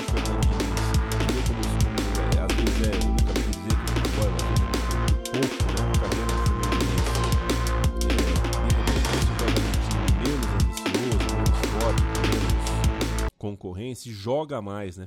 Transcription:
Already playing: A3 E4 A4
0.08 A1, kick, closed hi-hat, open hi-hat
0.17 snare
0.25 closed hi-hat
0.43 kick, closed hi-hat
0.51 snare
0.60 A1, snare, closed hi-hat
0.77 snare, closed hi-hat
0.86 closed hi-hat
0.94 G4, kick, closed hi-hat
1.12 snare, closed hi-hat
1.20 snare
1.29 snare, closed hi-hat
1.37 snare, closed hi-hat
1.46 kick, closed hi-hat
1.63 closed hi-hat
1.81 kick, closed hi-hat
1.98 snare, closed hi-hat
2.06 snare
2.15 closed hi-hat
2.32 A1, kick, closed hi-hat
2.49 A1, snare, closed hi-hat
2.58 snare
2.67 snare, closed hi-hat
2.75 snare
2.84 kick, closed hi-hat, open hi-hat
2.93 snare
3.01 A1, closed hi-hat
3.18 kick, closed hi-hat
3.27 snare
3.36 snare, closed hi-hat
3.53 closed hi-hat
3.70 A#1 A#3 F4 C5, kick, closed hi-hat
3.87 snare, closed hi-hat
3.96 snare
4.05 snare, closed hi-hat
4.13 snare, closed hi-hat
4.22 kick, closed hi-hat
4.39 closed hi-hat
4.56 kick, closed hi-hat
4.74 snare, closed hi-hat
4.82 snare
4.91 closed hi-hat
5.08 kick, closed hi-hat
5.25 closed hi-hat
5.34 snare
5.43 snare, closed hi-hat
5.51 snare
5.60 A#1, kick, closed hi-hat, open hi-hat
5.69 snare
5.77 closed hi-hat
5.94 kick, closed hi-hat
6.03 snare
6.12 A#1, snare, closed hi-hat
6.29 snare, closed hi-hat
6.38 closed hi-hat
6.46 A#1, kick, closed hi-hat
6.63 snare, closed hi-hat
6.72 snare
6.81 snare, closed hi-hat
6.89 snare, closed hi-hat
6.98 kick, snare, closed hi-hat
7.06 snare, closed hi-hat
7.15 snare, closed hi-hat
7.24 snare, closed hi-hat
7.32 kick, snare, closed hi-hat
7.50 snare, closed hi-hat
7.58 snare
7.67 closed hi-hat
7.84 A#1, kick, closed hi-hat
8.01 closed hi-hat
8.10 snare
8.18 A#1, snare, closed hi-hat
8.27 snare
8.36 A#1, kick, closed hi-hat, open hi-hat
8.44 snare
8.53 closed hi-hat, reverse cymbal
8.70 kick, closed hi-hat
8.87 A#1, snare, closed hi-hat
8.96 kick, snare
9.05 C2, snare, closed hi-hat
9.09 snare, closed hi-hat
9.13 snare, closed hi-hat
9.18 snare, closed hi-hat
9.22 A1 A3 E4 A4, kick, closed hi-hat
9.39 snare, closed hi-hat
9.48 snare
9.56 snare, closed hi-hat
9.65 snare, closed hi-hat
9.74 kick, closed hi-hat
9.91 closed hi-hat
10.08 kick, closed hi-hat
10.25 snare, closed hi-hat
10.34 snare
10.43 closed hi-hat
10.60 kick, closed hi-hat
10.77 closed hi-hat
10.86 snare
10.94 snare, closed hi-hat
11.03 snare
11.12 A1, kick, closed hi-hat, open hi-hat
11.20 snare
11.29 closed hi-hat
11.46 kick, closed hi-hat
11.55 snare
11.63 A1, snare, closed hi-hat
11.81 snare, closed hi-hat
11.89 closed hi-hat
11.98 A1, kick, closed hi-hat
12.15 snare, closed hi-hat
12.24 snare
12.32 snare, closed hi-hat
12.41 snare, closed hi-hat
12.50 kick, closed hi-hat
12.67 closed hi-hat
12.84 kick, closed hi-hat
13.01 snare, closed hi-hat
13.10 snare
13.18 closed hi-hat

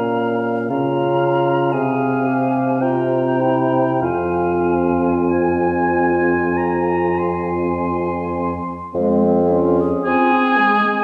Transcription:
Already playing: A#2 C#4 F5 A#5
0.70 C#3 C#4 F4 F5 A#5
1.73 C3 C4 G#4 F5 G#5
2.27 G4
2.81 C3 C4 F4 G5 A#5
3.39 E4
4.01 F2 C4 F4 F5 G#5
5.31 G#5
6.57 A#5
7.19 C6
8.94 F2 G#3 C4
9.24 C4
9.50 C#4 F4
9.81 G#4
10.04 C4 F4 G#4 G#5
10.32 C4
10.58 G#3
10.84 C4

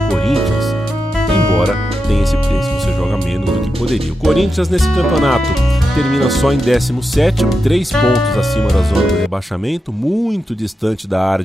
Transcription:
Already playing: G#1 E4
0.10 C#4, closed hi-hat
0.34 F#3 B3 E4 A4 D#5, snare, open hi-hat
0.48 A1 C#4, open hi-hat
0.87 D#4, closed hi-hat
1.12 G1 E4, open hi-hat
1.27 G#1 E3 A3 D#4 G#4 C#5, open hi-hat
1.66 B3, closed hi-hat
1.90 C#4, snare
2.04 E1, open hi-hat
2.43 closed hi-hat
2.57 B1
2.68 A1, open hi-hat
2.82 A1, open hi-hat
3.21 closed hi-hat
3.46 E3 A3 D#4 G#4 C#5, kick, open hi-hat
3.61 E1
3.74 snare
3.86 snare
4.00 snare
4.25 A3 C#4 D4 F#4 C#5, kick, crash
4.39 E2
4.78 D2 F#4, hi-hat pedal, ride
5.03 B3 D4 E4 G#4 D5
5.16 C#2 E4, ride
5.31 snare
5.43 snare
5.55 B1 C#4, hi-hat pedal, ride
5.81 B3, kick, crash
5.96 E2
6.21 G#3 B3 C#4 E4 B4, snare
6.35 C#2, hi-hat pedal, ride
6.49 snare
6.59 muted upright bass stroke, snare, ride
6.74 B1, ride
7.13 A1, hi-hat pedal, ride
7.37 G#3 B3 C#4 E4 F#4, ride
7.52 G#1, ride
7.78 muted upright bass stroke
7.91 A1 D4, hi-hat pedal, ride
8.15 ride
8.31 B1 C#4
8.69 D2 A3, hi-hat pedal, ride
8.95 G#3 B3 C#4 E4 B4, snare, ride
8.99 G#3
9.08 E2, ride

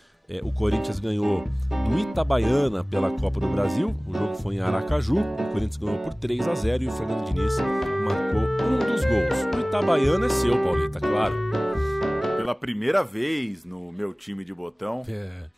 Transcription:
0.42 C2
0.71 G3 C4 D#4 G4
0.94 G2
1.22 G3 C4 D#4 G4
1.46 C2
1.71 G3 C4 D#4 G4
1.91 G3 C4 D#4 G4
2.15 C2
2.42 G3 C4 D#4 G4
2.66 G2
2.93 G3 C4 D#4 G4
3.17 C2
3.41 G3 C4 D#4 G4
3.63 G3 C4 D#4 G4
3.88 D2
4.13 F#3 A3 D4 F#4
4.39 A1
4.66 F#3 A3 D4 F#4
4.89 D2
5.15 F#3 A3 D4 F#4
5.38 F#3 A3 D4 F#4
5.59 D2
5.86 F#3 A3 D4 F#4
6.10 A1
6.39 F#3 A3 D4 F#4
6.62 D2
6.86 F#3 A3 D4 F#4
7.08 F#3 A3 D4 F#4
7.31 C2, davul low
7.36 A4
7.57 G3 C4 D#4 G4, davul high
7.64 G4
7.82 G2 G4, davul high
8.10 G3 C4 D#4 G4 A#4, davul high
8.31 C2 A4, davul low
8.59 G3 C4 D#4 G4, davul high
8.79 G3 C4 D#4 G4 A#4, davul high
9.01 C2 C5, davul low
9.30 G3 C4 D#4 G4 A#4, davul high
9.34 C5
9.42 A#4
9.52 G2 A4, davul high
9.80 G3 C4 D#4 G4, davul high
10.04 C2 G4, davul low
10.29 G3 C4 D#4 G4, davul high
10.50 G3 C4 D#4 G4, davul high
10.72 D2 G4, davul low
11.02 F#3 A3 D4 F#4, davul high
11.23 A1 F#4, davul high
11.52 F#3 A3 D4 F#4 A4, davul high
11.73 D2 G4, davul low
12.01 F#3 A3 D4 F#4, davul high
12.21 F#3 A3 D4 F#4 A4, davul high

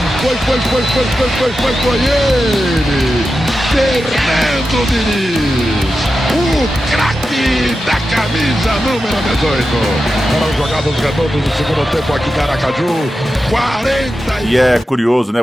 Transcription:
Already playing: F1 F2 C3 F3
0.18 muted distorted electric guitar stroke, muted picked electric bass stroke, muted overdriven electric guitar stroke, crash
0.41 A1 A2 E3 A3, kick, crash
0.65 snare, crash
0.89 crash
1.12 D1 D2 A2 D3, kick, crash
1.35 muted distorted electric guitar stroke, muted overdriven electric guitar stroke, muted picked electric bass stroke, crash
1.58 F1 F2 C3 F3, snare, crash
1.83 crash
2.06 D1 D2 A2 D3, kick, crash
2.28 C2 C3 G3 C4, kick, crash
2.53 snare, crash
2.76 D1 D2 A2 D3, kick, crash
2.99 D1 D2 A2 D3, kick, crash
3.24 D1 D2 A2, crash
3.48 snare, crash
3.69 F1 F2 C3 F3, kick, crash
3.94 muted distorted electric guitar stroke, muted picked electric bass stroke, muted overdriven electric guitar stroke, crash
4.16 A1 A2 E3 A3, kick, crash
4.41 snare, crash
4.65 crash
4.88 D1 D2 A2 D3, kick, crash
5.11 muted distorted electric guitar stroke, muted picked electric bass stroke, muted overdriven electric guitar stroke, crash
5.33 F1 F2 C3 F3, snare, crash
5.59 crash
5.81 D1 D2 A2 D3, kick, crash
6.05 C2 C3 G3 C4, kick, crash
6.30 snare, crash
6.52 D1 D2 A2 D3, kick, crash
6.75 D1 D2 A2 D3, kick, crash
6.98 D1 D2 A2, crash
7.23 snare, crash
7.45 F1 F2 C3 F3, kick, crash
7.68 muted distorted electric guitar stroke, muted picked electric bass stroke, muted overdriven electric guitar stroke, crash
7.91 A1 A2 E3 A3, kick, crash
8.17 snare, crash
8.40 crash
8.62 D1 D2 A2 D3, kick, crash
8.87 muted distorted electric guitar stroke, muted overdriven electric guitar stroke, muted picked electric bass stroke, crash
9.09 F1 F2 C3 F3, snare, crash
9.33 F1 F2 C3 F3, kick, crash
9.56 C2 C3 G3 C4, snare
9.80 D2 D3 A3 D4, snare
10.04 G#1 G#2 D#3 G#3, snare
10.17 snare
10.27 D2 D3 A3 D4, snare
10.41 snare
10.52 D1 A4, kick, crash
10.75 D1
10.98 G1, snare, open hi-hat
11.46 F1 C5, kick, open hi-hat
11.70 D1 D5
11.93 D1, snare, open hi-hat
12.21 C5
12.29 snare
12.40 C2 D5, kick, open hi-hat
12.68 C5
12.88 A4, snare, open hi-hat
13.25 snare
13.35 C2, kick, open hi-hat
13.59 muted picked electric bass stroke
13.83 D1, snare, open hi-hat
14.07 D1
14.18 snare
14.29 D1 A4, kick, open hi-hat
14.53 D1
14.75 G1, snare, open hi-hat

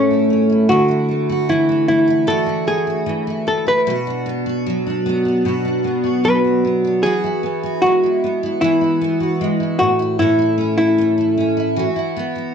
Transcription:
Already playing: A2 A3 C#4 E4 A4
0.11 E4
0.30 C#4
0.50 E4
0.69 D3 F#4
0.88 E4
1.09 A3
1.30 F#4
1.49 E3 E4
1.69 E4
1.88 A3 E4
2.08 E4
2.27 D3 F#4 A4
2.46 E4
2.67 A3 G#4
2.87 F#4
3.06 E3
3.27 E4
3.47 A3 A4
3.67 E4 B4
3.87 B2 F#4
4.07 D4
4.26 B3
4.46 F#4
4.66 F#3
4.87 D4
5.06 B3
5.25 D4
5.45 B2 F#4
5.65 D4
5.84 B3
6.04 F#4
6.24 F#3 B4
6.44 D4
6.65 B3
6.85 D4
7.03 E3 F#4 G#4
7.24 E4
7.43 B3
7.63 F#4
7.82 G#3 F#4
8.04 E4
8.24 B3
8.43 E4
8.61 E3 E4 F#4
8.81 E4
9.01 B3
9.20 F#4
9.41 G#3
9.60 E4
9.79 A2 F#4
9.99 E4
10.19 A2 E4 A4
10.39 E4
10.58 C#4
10.78 E4 A4
10.98 A3
11.18 E4
11.38 C#4
11.57 E4
11.76 E3 F#4
11.96 E4
12.16 B3
12.35 F#4

